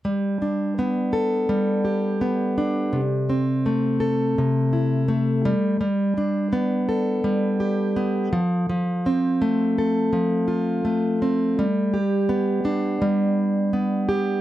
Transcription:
\new Staff \with { instrumentName = "Steel-string acoustic guitar" } { \time 4/4 \key g \mixolydian \tempo 4 = 83 g8 d'8 b8 a'8 g8 g'8 b8 d'8 | c8 c'8 a8 a'8 c8 e'8 a8 g8 | g8 d'8 b8 a'8 g8 g'8 b8 f8 | f8 c'8 a8 a'8 f8 f'8 a8 c'8 |
g8 g'8 b8 d'8 g4 b8 g'8 | }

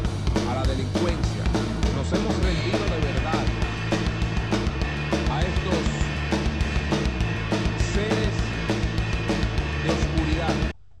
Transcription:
<<
  \new Staff \with { instrumentName = "Picked electric bass" } { \clef bass \time 4/4 \key a \dorian \tempo 4 = 201 g,,8 g,,8 g,,8 g,,8 g,,8 g,,8 g,8 b,,8 | a,,8 a,,8 a,,8 a,,8 a,,8 e,8 a,,8 e,,8 | \key a \mixolydian a,,8 a,,8 a,,8 a,,8 a,,8 a,,8 a,,8 a,,8 | a,,8 a,,8 a,,8 a,,8 a,,8 a,,8 a,,8 cis,8 |
d,8 d,8 d,8 d,8 d,8 d,8 d,8 d,8 | d,8 d,8 d,8 d,8 d,8 d,8 d,8 b,,8 | a,,8 a,,8 a,,8 a,,8 a,,8 a,,8 a,,8 a,,8 | a,,8 a,,8 a,,8 a,,8 a,,8 a,,8 a,,8 a,,8 |
d,8 d,8 d,8 d,8 d,8 d,8 d,8 d,8 | }
  \new DrumStaff \with { instrumentName = "Drums" } \drummode { \time 4/4 <hho bd>8. bd16 <hho sn>4 <hho bd>4 <hho sn>8 bd8 | <hho bd>8. bd16 <hho sn>4 <bd sn>4 sn8 sn8 | <cymc bd>8 cymc8 <cymc sn>8 <cymc bd>8 <cymc bd>8 <cymc bd>8 <cymc sn>8 <cymc bd>8 | <cymc bd>8 cymc8 <cymc sn>8 <cymc bd>8 <cymc bd>8 <cymc bd>8 <cymc sn>8 <cymc bd>8 |
<cymc bd>8 cymc8 <cymc sn>8 <cymc bd>8 <cymc bd>8 <cymc bd>8 <cymc sn>8 <cymc bd>8 | <cymc bd>8 cymc8 <cymc sn>8 <cymc bd>8 <cymc bd>8 <cymc bd>8 <cymc sn>8 <cymc bd>8 | <cymc bd>8 cymc8 <cymc sn>8 <cymc bd>8 <cymc bd>8 <cymc bd>8 <cymc sn>8 <cymc bd>8 | <cymc bd>8 cymc8 <cymc sn>8 <cymc bd>8 <cymc bd>8 <cymc bd>8 <cymc sn>8 <cymc bd>8 |
<cymc bd>8 cymc8 <cymc sn>8 <cymc bd>8 <cymc bd>8 <cymc bd>8 <cymc sn>8 <cymc bd>8 | }
>>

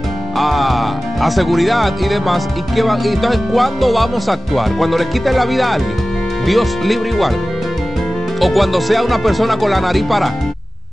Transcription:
<<
  \new Staff \with { instrumentName = "Cavaquinho" } { \time 4/4 \key c \mixolydian \tempo 4 = 91 <f' bes' d'' g''>8 <f' bes' d'' g''>16 <f' bes' d'' g''>16 r16 <bes' d'' g''>16 <f' bes' d'' g''>16 <bes' d'' g''>16 <f' bes' d'' g''>8. <f' bes' d'' g''>16 <f' bes' d'' g''>16 <bes' d'' g''>16 <f' bes' d'' g''>16 <bes' d'' g''>16 | <e' bes' c'' e''>8 <e' bes' c'' e''>16 <e' bes' c'' e''>16 r16 <bes' c'' e''>16 <e' bes' c'' e''>16 <bes' c'' e''>16 <e' bes' c'' e''>8. <e' bes' c'' e''>16 <e' bes' c'' e''>16 <bes' c'' e''>16 <e' bes' c'' e''>16 <bes' c'' e''>16 | <f' bes' c'' f''>8 <f' bes' c'' f''>16 <f' bes' c'' f''>16 r16 <bes' c'' f''>16 <f' bes' c'' f''>16 <bes' c'' f''>16 <f' bes' c'' f''>8. <f' bes' c'' f''>16 <f' bes' c'' f''>16 <bes' c'' f''>16 <f' bes' c'' f''>16 <bes' c'' f''>16 | <a' c'' f''>8 <e' a' c'' f''>16 <e' a' c'' f''>16 r16 <a' c'' f''>16 <e' a' c'' f''>16 <a' c'' f''>16 <a' c'' f''>8. <e' a' c'' f''>16 <e' a' c'' f''>16 <a' c'' f''>16 <e' a' c'' f''>16 <a' c'' f''>16 | }
  \new Staff \with { instrumentName = "Tenor saxophone" } { \time 4/4 \key c \mixolydian f'2 g'2 | g'2.~ g'8 r8 | bes'2. bes'4 | a'2.~ a'8 r8 | }
  \new Staff \with { instrumentName = "Clarinet" } { \time 4/4 \key c \mixolydian d'8. c'8. bes4 g4. | bes8. a8. g4 r8 e'8. g'16~ | g'8. f'2~ f'16 f'16 g'16 f'16 d'16 | e'16 f'16 g'16 a'16 f'16 e'16 g'16 f'16 e'16 g'16 f'16 e'16 d'16 e'16 c'16 d'16 | }
  \new Staff \with { instrumentName = "Nylon-string guitar" } { \time 4/4 \key c \mixolydian << { <f bes d'>8. <f bes d'>8. <f bes d'>8 <f bes d'>8. <f bes d'>8 <f bes d'>8 <g bes e'>16~ | <g bes e'>8. <g e'>8. <g bes e'>8 <g bes e'>8. <g bes e'>8 <g bes e'>8 <g bes f'>16~ | <g bes f'>16 <g bes f'>8. <g bes f'>4 <g bes f'>8. <g bes f'>8. <g bes f'>8 | <a c'>8. <a c' e'>8. <a c' e'>8 <a c'>8 r16 <a c' e'>8 <a c' e'>8 <g c' e'>16 | } \\ { g,4 d4 g,4 r4 | c4 g,4 c4 g,4 | c4 g,4 c4 g,4 | f4 c4 f4 c4 | } >> }
  \new Staff \with { instrumentName = "Nylon-string guitar" } { \clef bass \time 4/4 \key c \mixolydian g8. d16 d8 r16 d16 d4 des4 | c8. g16 g8 r16 g16 g4 g16 e16 d16 c16 | c8. g16 g8 r16 g16 g4 e4 | f8. c16 c8 r16 c16 c4 d4 | }
  \new DrumStaff \with { instrumentName = "Drums" } \drummode { \time 4/4 <bd cymr ss>8 <cymr ss>16 <bd cymr>16 <bd cymr ss>8 cymr16 <bd cymr ss>16 <bd cymr>16 ss16 cymr16 <bd cymr>16 <bd cymr ss>8 <cymr ss>16 <bd cymr>16 | <bd cymr ss>8 <cymr ss>16 <bd cymr>16 <bd cymr ss>8 cymr16 <bd cymr ss>16 <bd cymr>16 ss16 cymr16 <bd cymr>16 <bd cymr ss>8 <cymr ss>16 <bd cymr>16 | <bd cymr ss>8 <cymr ss>16 <bd cymr>16 <bd cymr ss>8 cymr16 <bd cymr ss>16 <bd cymr>16 ss16 cymr16 <bd cymr>16 <bd cymr ss>8 <cymr ss>16 <bd cymr>16 | <bd cymr ss>8 <cymr ss>16 <bd cymr>16 <bd cymr ss>8 cymr16 <bd cymr ss>16 <bd cymr>16 ss16 cymr16 <bd cymr>16 <bd cymr ss>8 <cymr ss>16 <bd cymr>16 | }
>>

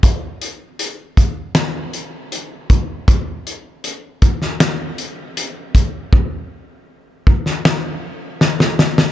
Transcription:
\new DrumStaff \with { instrumentName = "Drums" } \drummode { \time 4/4 \tempo 4 = 79 <hh bd>8 hh8 hh8 <hh bd>8 <hh sn>8 hh8 hh8 <hh bd>8 | <hh bd>8 hh8 hh8 <hh bd>16 sn16 <hh sn>8 hh8 hh8 <hh bd>8 | bd4 r8 bd16 sn16 sn4 sn16 sn16 sn16 sn16 | }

